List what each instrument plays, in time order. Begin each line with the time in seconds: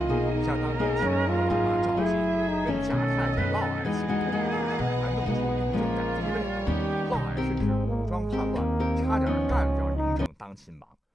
Already playing: violin section A#3 D#5, trombone F4
0.08 upright bass B1, nylon-string guitar B2 A#3 D#4 G#4, violin section G#4 C#5, flute A#4
0.32 trombone D#4
0.79 nylon-string guitar A#3 D#4 G#4
1.02 nylon-string guitar F#2, upright bass F#2, trombone C#4
1.28 trombone F4
1.50 upright bass G#1, nylon-string guitar A#3 D#4 G#4
1.96 upright bass F#1, nylon-string guitar F#3 A3 E4 G#4, violin section A3 E5, flute G#4
2.01 trombone E4
2.48 trombone D#4
2.67 nylon-string guitar D#3 A3 C#4
2.71 trombone C#4
2.90 upright bass B1, nylon-string guitar B2, violin section C#4 A4 D#5, flute A4
3.37 upright bass F#2, nylon-string guitar D#3 A3 C#4, flute B4
3.61 flute A4
3.84 upright bass E2, nylon-string guitar E3 G#3 D#4 F#4, violin section D#4 G#4 F#5, flute G#4
4.08 nylon-string guitar G#3 D#4 F#4
4.26 trombone B3
4.32 nylon-string guitar G#3 D#4 F#4, trombone A#3
4.79 upright bass B1, nylon-string guitar B2, trombone B3
5.26 upright bass B1, nylon-string guitar G#3 D#4 F#4, trombone B3
5.72 upright bass A#1, nylon-string guitar A#2 F3 G#3 C#4, violin section A#3 C#5, trombone A#3, flute F4
6.22 trombone G#3
6.45 trombone G3
6.67 upright bass D#2, nylon-string guitar D#3 B3 C#4 G4, violin section B3 G4, flute G4
7.13 upright bass B1, flute D#4
7.37 nylon-string guitar C4 G4 A#4
7.60 upright bass G#1, nylon-string guitar G#3, trombone C4
7.88 trombone A#3
8.09 trombone G#3
8.32 nylon-string guitar C4 G4 A#4
8.56 upright bass D#2, nylon-string guitar D#3, trombone A#3
8.80 nylon-string guitar C4 G4 A#4
9.04 trombone C4
9.26 nylon-string guitar F3 B3 D#4, trombone C#4
9.49 upright bass C#2, nylon-string guitar C#3
9.96 trombone D#4
10.19 nylon-string guitar F3 B3 D#4, trombone C#4